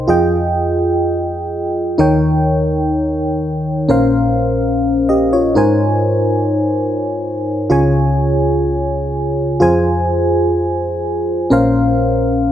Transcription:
Already playing: C2 C3 D#4 A#4 C5 G5
0.08 F2 F4 G#4 D#5 G5
1.98 D#2 D#3 D#4 A#4 C#5 G5
3.89 A#1 A#2 C#4 A#4 C5 F5
5.09 G4 D#5
5.33 F4 C#5
5.55 G#2 D#4 A#4 C5 G#5
7.70 C#2 C#3 F4 G#4 C#5 G#5
9.60 F2 F4 G#4 C5 G#5
11.50 A#1 A#2 C#4 A#4 C5 F5

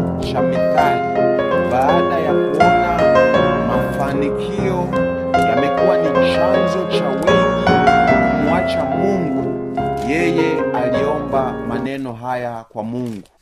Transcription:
Already playing: F1
0.00 F2
0.19 C3 G#3 F4
0.37 F2 C5
0.55 D#5
0.78 C3 G#3 F4 F5
1.15 C3 G#3 F4 D#5
1.39 C#5
1.51 F2 C5
1.89 F3 G#3 F4 C#5
2.28 F3 G#3 F4
2.60 A#1 F5
2.99 C#3 A#3 F4 D#5
3.15 C5
3.34 A#1 C#3 A#3 F#4 C#5
3.72 C2 C5
4.14 F3 G#3 G#4
4.58 C2 E3 C4 G4
4.93 F2 C5
5.34 F3 C4 G#4 F5
5.57 C#5
5.77 F3 C4 G#4 D#5
6.05 C#5
6.15 F2 C5
6.34 D#5
6.54 F3 G#3 G#4 C#5
6.92 F3 G#3 G#4
7.27 A#1 F3 A#3 G#4 C#5
7.67 A#1 C#3 A#3 F#4 F#5
7.87 F5
8.07 C2 C3 A#3 G4 E5
8.47 F2 E5
8.85 G5
8.92 C3 G#3 F4 F5
9.38 C3 G#3 F4
9.77 C#2 F5
10.19 C#3 C4 G#4
10.38 A#4
10.59 C#3 C4 G#4 C5
10.77 D#5
10.94 A#1 C#5
11.32 C#3 A#3 G4
11.72 C#3 A#3 G4

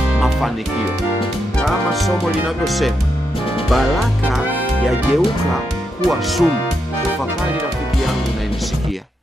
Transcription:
Already playing: C2 D#3 G3 A3 C4 D#4 G4 C5
0.31 D2 D4 F#4, kick, ride
0.52 muted upright bass stroke
0.66 F#2 F#3 A3 C4 D4 F#4 A4 D5, kick, hi-hat pedal, ride
0.87 ride
0.98 G2 D3 A#3 D4 F4 G4 A#4 F5, kick, ride
1.02 G3 F4
1.21 snare
1.32 G#2, kick, snare, hi-hat pedal, ride
1.53 A#3 D4 F4 G4 A#4 D5 G5, kick, ride
1.66 A#2 A#3 D4 F4 G4 A#4 D5 G5, kick, ride
1.79 snare
1.90 snare
2.00 G2, kick, hi-hat pedal, ride
2.20 F3 A#3 D4 G4, snare, ride
2.24 A#3 F4 D5
2.33 F2 D#3 G#3 C4 D#4 F4 G#4 D#5, kick, ride
2.45 D#2
2.55 C2 G#3 C4 D#4 F4 G#4 C5 F5
2.67 C2, kick, hi-hat pedal, ride
2.88 ride
3.00 D2 C3 A#3 D4, kick, ride
3.34 A#1 F3 G#3 C4 D4 F4 G#4 D5, snare, hi-hat pedal
3.46 snare
3.57 snare
3.68 G1 D#3 G3 A#3 C4 F4 G4 A#4 F5, kick, crash
4.01 G#1, kick, hi-hat pedal, ride
4.22 A#3 C4 F4 G4 A#4 C5 G5
4.33 A#1 A#3 C4 F4 G4 A#4 C5 G5, kick, ride
4.69 C2, kick, hi-hat pedal, ride
4.88 A#3 C4 F4 G4 A#4 F5
4.99 D2 D3 F3 G#3 C4 D4 F4 G#4 D5, kick, ride
5.21 C3 F3 G#3 A#3 D4 F4 A#4, snare, ride
5.35 F2, hi-hat pedal
5.58 muted upright bass stroke
5.70 G2 D#3 G3 B3, kick, ride
5.91 muted upright bass stroke
6.01 A#2 F3 B3 D#4 D5 D#5, kick, hi-hat pedal, ride
6.05 B3 F4 A#4
6.14 G2
6.24 F2, ride
6.35 C3 G3 A#3 D#4 F4 A#4 D5 F5, kick, ride
6.40 A#3
6.71 D#2, kick, hi-hat pedal, ride
6.89 A#3 D#4 G4 A#4 D5 G5
7.03 F2 A#3 D#4 G4 A#4 D5 G5, kick, ride
7.25 G3 A#3 D#4 F4 A#4 D5 F5
7.38 D2 G3 A#3 D#4 G4 D5 D#5, kick, hi-hat pedal, ride
7.59 muted upright bass stroke, ride
7.71 B1 B2 C3 D#3 F#3 A3 B3 D#4 F#4 B4, kick, ride
7.92 F#3 A3 C4 D#4 F#4 C5, kick, crash
8.05 C2, hi-hat pedal
8.17 snare
8.26 snare, ride
8.37 A1
8.51 snare
8.61 snare
8.72 B1, hi-hat pedal, mid tom
8.84 mid tom

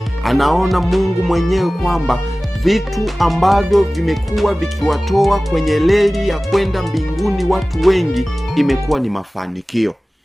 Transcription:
0.06 A#1 A#4, kick
0.18 cross-stick
0.28 G4
0.61 F4
0.71 A#1, kick
0.83 A#1 A4, kick
0.93 snare, clap
1.04 A#2
1.14 A#4
1.20 A#1
1.36 A#1 A4 D6
1.57 F3 A#5
1.79 G1 G4
2.01 A#4
2.22 A#1
2.34 G1
2.44 A#1 D5, kick
2.55 G1, kick
2.66 A#4
2.87 G4, cross-stick
3.09 F4, snare, clap
3.20 G1, kick
3.30 snare
3.42 G2
3.52 D2 D5, kick, closed hi-hat
3.63 cross-stick
3.73 A#4, closed hi-hat
3.95 closed hi-hat
4.07 A4
4.17 D2, kick
4.28 D2 C#5, kick, closed hi-hat
4.38 snare, clap, closed hi-hat
4.60 D5
4.71 closed hi-hat
4.81 D2 A#4 A5
4.93 closed hi-hat
5.03 A#5
5.14 D3
5.24 A1 A4, closed hi-hat
5.45 C#5, closed hi-hat
5.68 A2, closed hi-hat
5.79 A1
5.89 A1 E5, kick
6.01 closed hi-hat
6.07 E5, closed hi-hat
6.15 closed hi-hat
6.32 cross-stick
6.44 A2 C#5, closed hi-hat
6.54 A1 A5, snare, clap
6.65 A2, kick
6.75 A4 C#6
6.87 closed hi-hat
6.97 A#1 A#4, kick, closed hi-hat
7.08 cross-stick
7.19 G4, closed hi-hat
7.40 closed hi-hat
7.51 F4
7.62 A#1, kick
7.73 A#1 A4, kick, closed hi-hat
7.83 snare, clap, closed hi-hat
7.95 A#2
8.05 A#4
8.11 A#1
8.17 closed hi-hat
8.27 A#1 A4 D6
8.38 closed hi-hat
8.48 F3 A#5
8.70 G1 G4, closed hi-hat
8.91 A#4, closed hi-hat

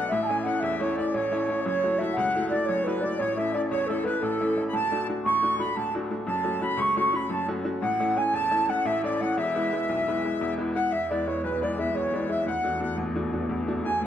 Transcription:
Already playing: F#5
0.08 A1 A2 E5
0.23 G#5 A5
0.29 A3 C#4 E4 G#5
0.40 E5 F#5
0.45 A3 C#4 E4 F#5
0.60 E2 E5
0.79 A3 C#4 E4 C#5
0.95 A3 C#4 E4 D5
1.11 A1 A2 C#5
1.31 A3 C#4 E4
1.48 A3 C#4 E4
1.63 F#1 F#2 C#5
1.83 A3 E4 F#4
1.98 A3 E4 F#4 E5
2.14 C#2 F#5
2.35 A3 E4 F#4
2.49 A3 E4 F#4 D5
2.65 F#1 F#2 C#5
2.84 A3 E4 F#4 B4
3.00 A3 E4 F#4 D5
3.17 A1 A2 C#5
3.36 A3 C#4 E4 E5
3.53 A3 C#4 E4 D5
3.69 E2 C#5
3.86 A3 C#4 E4 A4
4.04 A3 C#4 E4 B4
4.20 A1 A2 A4
4.40 A3 C#4 E4
4.57 A3 C#4 E4
4.69 A5 B5
4.73 D1 D2 A5
4.91 A3 D4 F#4
5.08 A3 D4 F#4
5.25 A1 C#6
5.42 A3 D4 F#4
5.59 A3 D4 F#4 B5
5.76 D1 D2 A5
5.94 A3 D4 F#4
6.11 A3 D4 F#4
6.27 F#1 F#2 A5
6.44 A3 C#4 F#4
6.61 A3 C#4 F#4 B5
6.77 C#2 C#6
6.81 C#6
6.96 A3 C#4 F#4 C#6
7.13 A3 C#4 F#4 B5
7.29 F#1 F#2 A5
7.48 A3 C#4 F#4
7.64 A3 C#4 F#4
7.81 A1 A2 F#5
8.00 A3 C#4 E4
8.16 A3 C#4 E4 G#5
8.33 E2 A5
8.51 A3 C#4 E4
8.68 A3 C#4 E4 F#5
8.85 A1 A2 E5
9.04 A3 C#4 E4 D5
9.21 A3 C#4 E4 F#5
9.37 E1 E2 E5
9.55 G#3 B3 E4
9.72 G#3 B3 E4
9.89 B1
10.08 G#3 B3 E4
10.24 G#3 B3 E4
10.41 E1 E2
10.58 G#3 B3 E4
10.75 G#3 B3 E4 F#5
10.90 E2 E5
11.09 G#3 B3 E4 D5
11.23 G#3 C#5 D5
11.28 B3 E4
11.43 B1 B4
11.61 G#3 B3 E4 D5
11.78 G#3 B3 E4 E5
11.95 E2 C#5
12.13 G#3 B3 E4 D5
12.29 G#3 B3 E4 E5
12.46 D2 F#5
12.63 A3 D4 F#4
12.80 A3 D4 F#4 F#5
12.98 A1
13.15 A3 D4 F#4
13.32 A3 D4 F#4
13.49 D2
13.67 A3 D4 F#4
13.84 A3 D4 F#4 G#5
14.01 A2 F#5

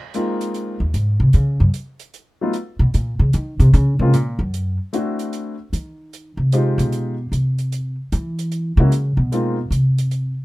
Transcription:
0.14 G#3 A#3 C4 D#4 F4, closed hi-hat
0.41 closed hi-hat
0.54 closed hi-hat
0.80 D#2
0.94 G#2, closed hi-hat
1.20 C3
1.33 C#3, closed hi-hat
1.60 F#2
1.74 closed hi-hat
1.99 closed hi-hat
2.14 closed hi-hat
2.41 F#3 A3 B3 D#4 F4
2.53 closed hi-hat
2.79 B2
2.94 A#2, closed hi-hat
3.19 C#3
3.33 D#3, closed hi-hat
3.59 C3, closed hi-hat
3.73 C#3, closed hi-hat
3.99 C3 G#3 A#3 C4 C#4 F4
4.14 A#2, closed hi-hat
4.39 F#2
4.54 closed hi-hat
4.93 A3 C4 D4 E4 F#4, closed hi-hat
5.19 closed hi-hat
5.33 closed hi-hat
5.73 D#3, closed hi-hat
6.13 closed hi-hat
6.37 C3
6.52 G#3 D#4 F4 G4 C5, closed hi-hat
6.78 B2, closed hi-hat
6.92 closed hi-hat
7.32 C3, closed hi-hat
7.58 closed hi-hat
7.72 closed hi-hat
8.12 E3, closed hi-hat
8.39 closed hi-hat
8.52 closed hi-hat
8.77 C#3 G#3 A#3 C#4 E4 F#4
8.92 closed hi-hat
9.17 B2
9.32 G#3 A#3 C4 D#4 F4, closed hi-hat
9.71 C3, closed hi-hat
9.98 closed hi-hat
10.11 closed hi-hat

